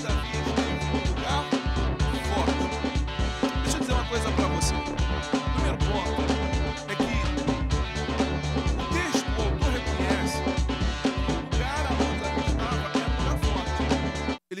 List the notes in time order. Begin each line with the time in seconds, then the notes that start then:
Already playing: D3 C4
0.09 D2 D3 F#4, kick, closed hi-hat
0.23 A3
0.33 D2, closed hi-hat
0.46 D2 C3, snare
0.57 D4, snare, clap, closed hi-hat
0.70 high conga
0.81 D2, closed hi-hat
0.94 snare
1.05 D1, kick, closed hi-hat
1.18 D3, snare
1.29 D2, closed hi-hat, high conga
1.52 D3, snare, clap, closed hi-hat
1.66 kick
1.76 C2 D3, kick, closed hi-hat, low conga
2.00 D2 D3, kick, closed hi-hat
2.13 A3, snare
2.24 D2, closed hi-hat
2.37 D2 C3, snare
2.48 D4, snare, clap, closed hi-hat
2.60 snare, high conga
2.71 D2, closed hi-hat
2.84 snare
2.95 kick, closed hi-hat
3.08 D3
3.19 D1, kick, open hi-hat, high conga
3.43 D3, snare, clap, closed hi-hat
3.55 kick
3.66 A1 D3, snare, closed hi-hat, low conga
3.80 snare
3.90 D2 D3 D4, kick, closed hi-hat
4.04 A3
4.15 D2, closed hi-hat
4.27 D2 C3, snare
4.38 D4, snare, clap, closed hi-hat
4.51 high conga
4.62 D2, kick, closed hi-hat
4.86 D1, closed hi-hat
4.98 D3, kick, closed hi-hat
5.10 D2, high conga
5.23 closed hi-hat
5.33 D3, snare, clap, closed hi-hat
5.47 kick
5.57 C2 D3, kick, closed hi-hat, low conga
5.81 D2 D3, kick, closed hi-hat
5.94 A3, snare
6.05 D2, closed hi-hat
6.17 D2 C3, snare
6.28 D4, snare, clap, closed hi-hat
6.41 snare, high conga
6.52 D2, kick, closed hi-hat, low conga
6.66 snare
6.76 closed hi-hat, swell
6.89 D3
7.00 D1 A3, snare, closed hi-hat, high conga
7.13 C3, kick
7.24 F#3, kick, clap
7.37 snare, closed hi-hat
7.47 A1 C3, snare, closed hi-hat, low conga
7.61 kick
7.71 D2 D3 F#4, kick, closed hi-hat
7.84 A3
7.95 D2, closed hi-hat
8.08 D2 C3, snare
8.19 D4, snare, clap, closed hi-hat
8.32 high conga
8.43 D2, closed hi-hat
8.56 snare
8.66 D1, kick, closed hi-hat
8.80 D3, snare
8.91 D2, closed hi-hat, high conga
9.14 D3, snare, clap, closed hi-hat
9.28 kick
9.38 C2 D3, kick, closed hi-hat, low conga
9.62 D2 D3, kick, closed hi-hat
9.74 A3, snare
9.86 D2, closed hi-hat
9.99 D2 C3, snare
10.10 D4, snare, clap, closed hi-hat
10.23 snare, high conga
10.34 D2, closed hi-hat
10.46 snare
10.57 kick, closed hi-hat
10.69 D3, snare
10.80 D1, kick, open hi-hat, high conga
11.04 D3, snare, clap, closed hi-hat
11.17 kick
11.28 A1 D3, snare, closed hi-hat, low conga
11.52 D2 D3 E4, kick, closed hi-hat
11.65 A3
11.76 D2, closed hi-hat
11.89 D2 C3, snare
12.00 D4, snare, clap, closed hi-hat
12.12 high conga
12.24 D2, closed hi-hat
12.37 snare
12.47 D1, kick, closed hi-hat
12.60 D3, snare
12.71 D2, closed hi-hat, high conga
12.95 D3, snare, clap, closed hi-hat
13.08 kick
13.19 C2 D3, kick, closed hi-hat, low conga
13.43 D2 D3, kick, closed hi-hat
13.55 A3, snare
13.66 D2, closed hi-hat
13.79 D2 C3, snare
13.90 D4, snare, clap, closed hi-hat
14.03 snare, high conga
14.14 D2, closed hi-hat
14.28 snare